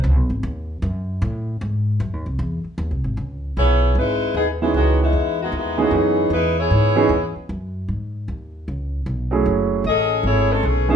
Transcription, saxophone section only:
X:1
M:4/4
L:1/8
Q:"Swing" 1/4=153
K:C#m
V:1 name="Saxophone section"
z8 | z8 | z2 [B,EGc]2 [G,DEB]2 [E,B,DG] [D,G,B,E] | [D,G,B,F] [G,B,DE]2 [D,G,B,F] [D,G,B,E] [D,G,B,F] [E,B,DG]2 |
[G,DEB] [B,EGc]4 z3 | z8 | z2 [CGAd]2 [A,EGc] [E,G,CA] [E,A,CG] [G,A,CE] |]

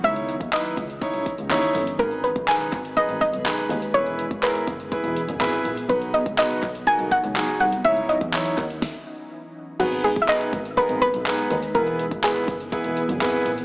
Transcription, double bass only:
X:1
M:4/4
L:1/16
Q:1/4=123
K:G#m
V:1 name="Double bass" clef=bass
C,, z2 D,,2 z C,,2 z B,,, z C,, D,,2 =G,,,2 | G,,, z2 B,,,2 z G,,,2 z G,,, z B,,, z2 D,,2 | E,,, z2 G,,,2 z F,,,2 z E,,, z F,,, G,,,2 A,,,2 | B,,, z2 C,,2 z B,,,2 z B,,, z C,, z2 ^B,,,2 |
C,, z2 E,,2 z D,,2 z8 | G,,, z2 B,,,2 z G,,,2 z G,,, z B,,, z2 D,,2 | E,,, z2 G,,,2 z F,,,2 z E,,, z F,,, G,,,2 A,,,2 |]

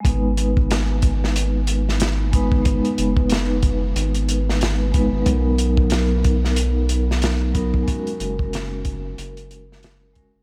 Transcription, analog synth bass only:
X:1
M:4/4
L:1/16
Q:"Swing 16ths" 1/4=92
K:G#m
V:1 name="Analog synth bass" clef=bass
G,,,16- | G,,, z F,,,6 G,,,6- G,,, G,,, | B,,,16 | z2 F,,,6 F,,,6- F,,, F,,, |]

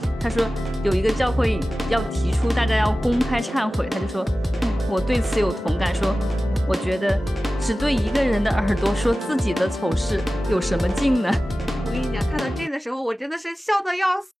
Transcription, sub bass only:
X:1
M:4/4
L:1/8
Q:1/4=170
K:Gdor
V:1 name="Sub bass" clef=bass
D,,,4 E,,,3 D,, | D,,,3 z C,,4 | D,,,3 z4 z | A,,,3 z G,,,3 z |
A,,,4 =B,,, C,, z2 | G,,,3 z F,,,4 | G,,,3 z4 z | G,,,3 z F,,,3 z |
D,,,4 E,,,2 z2 |]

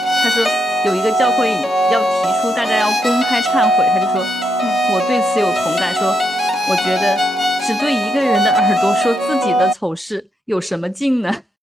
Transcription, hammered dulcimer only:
X:1
M:7/8
L:1/8
Q:1/4=151
K:F#mix
V:1 name="Hammered dulcimer"
z [F,A,CF] z [F,A,CF] z [F,A,CF] [F,A,CF] | z [F,A,CF] z [F,A,CF] z [F,A,CF] [F,A,CF] | z [F,B,DF] z [F,B,DF] z [F,B,DF] [F,B,DF] | z [F,B,DF] z [F,B,DF] z [F,B,DF] [F,B,DF] |
z [F,A,CF] z [F,A,CF] z [F,A,CF] [F,A,CF] | z [F,A,CF] z [F,A,CF] z [F,A,CF] [F,A,CF] | z [F,B,DF] z [F,B,DF] z [F,B,DF] [F,B,DF] |]
V:2 name="Hammered dulcimer" clef=bass
F,2 C,2 F,2 z | C,2 F,2 C,2 z | B,,2 B,,2 B,,2 z | B,,2 B,,2 B,,2 z |
F,2 C,2 F,2 z | C,2 F,2 C,2 z | B,,2 B,,2 B,,2 z |]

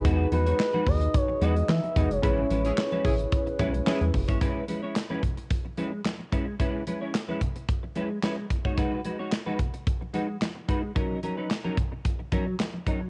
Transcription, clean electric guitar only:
X:1
M:4/4
L:1/16
Q:1/4=110
K:E
V:1 name="Clean electric guitar"
[G,DFB]2 [G,DFB] [G,DFc] z [G,DFB]2 z3 [G,DFB]2 z2 [G,DFB]2 | [G,CEB]2 [G,CEB] [G,CEc] z [G,CEB]2 z3 [G,CEB]2 [G,CEB]2 z [G,CEc] | [G,CEB]2 [G,CEB] [G,CEc] z [G,CEB]2 z3 [G,CEB]2 z2 [G,CEB]2 | [G,CEB]2 [G,CEB] [G,CEc] z [G,CEB]2 z3 [G,CEB]2 [G,CEB]2 z [G,DFc] |
[G,DFB]2 [G,DFB] [G,DFc] z [G,DFB]2 z3 [G,DFB]2 z2 [G,DFB]2 | [F,CD^A]2 [F,CDA] [F,CDB] z [F,CDA]2 z3 [F,CDA]2 z2 [F,CDA]2 |]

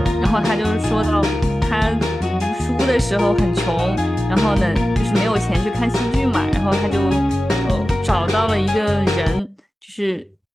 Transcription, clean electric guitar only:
X:1
M:4/4
L:1/8
Q:1/4=153
K:Ebdor
V:1 name="Clean electric guitar"
[FB] [FA] [FB] [EG] [FA]2 [FB]2 | [FB] [FA] [FB] [EG] [FA]2 [FB]2 | [FB] [FA] [FB] [EG] [FA]2 [FB]2 | [FB] [FA] [FB] [EG] [FA]2 [GB]2 |
[GB] [FA] [GB] [EG] [DA]2 [GB]2 | [GB] [FA] [GB] [EG] [DA]2 [GB]2 |]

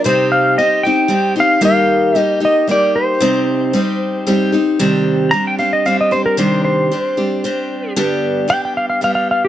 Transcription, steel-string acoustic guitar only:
X:1
M:3/4
L:1/8
Q:1/4=114
K:Cm
V:1 name="Steel-string acoustic guitar"
[C,G,CEG]2 [G,CEG] [CEG] [G,CEG] [CEG] | [E,G,B,EG]2 [G,B,EG] [B,EG] [G,B,EG]2 | [C,G,CEG]2 [G,CEG]2 [G,CEG] [CEG] | [C,E,G,CDG]2 [G,CDG] [G,CDG] [G,CDG] [G,CDG] |
[C,E,G,CDG]2 [G,CDG] [G,CDG] [G,CDG]2 | [G,,D,G,=B,DG]2 [G,B,DG]2 [G,B,DG]2 |]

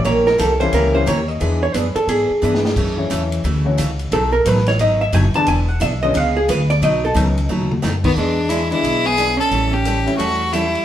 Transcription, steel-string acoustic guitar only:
X:1
M:4/4
L:1/16
Q:"Swing" 1/4=177
K:Emix
V:1 name="Steel-string acoustic guitar"
[E,^A,C=G^A]2 z2 [E,A,CGA] z3 [E,A,CGA]2 z2 [E,A,CGA] z3 | [E,B,DG]2 z2 [E,B,DG] z3 [E,B,DG]2 z2 [E,B,DG] z3 | [C,E,A,CF]2 z2 [C,E,A,CF] z3 [C,E,A,CF]2 z2 [C,E,A,CF] z3 | [B,,F,A,^DF]2 z2 [B,,F,A,DF] z3 [B,,F,A,DF]2 z2 [B,,F,A,DF] z3 |
[E,B,DG]2 z2 [E,B,DG] z3 [C,G,B,^EG]2 z2 [C,G,B,EG] z3 | [B,,F,A,^DF]2 z2 [B,,F,A,DF] z3 [B,,F,A,DF]2 z2 [B,,F,A,DF] z3 | [E,B,DG]2 z2 [E,B,DG] z3 [E,B,DG]2 z2 [E,B,DG] z3 | [E,=G,CEA]2 z2 [E,G,CEA] z3 [E,G,CEA]2 z2 [E,G,CEA] z3 |]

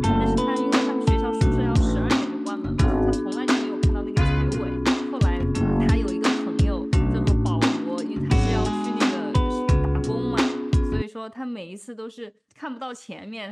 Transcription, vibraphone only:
X:1
M:4/4
L:1/8
Q:"Swing 16ths" 1/4=87
K:F#m
V:1 name="Vibraphone"
[A,CEA]4 [A,CDF]4 | [B,DFG]4 [B,C^EG]3 [B,CEG] | [A,CEG]4 [A,CDF]4 | [B,DFG]4 [B,C^EG]3 [B,CEG] |]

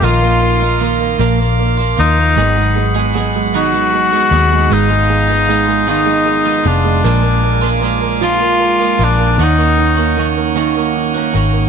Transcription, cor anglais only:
X:1
M:6/8
L:1/8
Q:3/8=51
K:Bbphr
V:1 name="Cor anglais"
F2 z3 E- | E2 z G3 | E3 E2 =D- | =D2 z F2 D |
E2 z4 |]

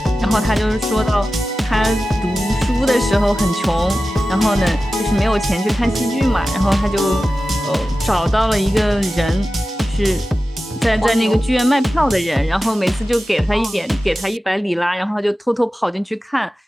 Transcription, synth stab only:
X:1
M:4/4
L:1/16
Q:"Swing 16ths" 1/4=117
K:F#m
V:1 name="Synth stab"
[B,CF]6 [B,CF]4 z3 [A,EG]3 | [G,A,E]6 [A,EG]8- [A,EG]2 | [A,EG]6 [A,EG]4 z3 [A,EG]3 | [CDA]6 [CDA]8- [CDA]2 |
z16 | z16 | z16 |]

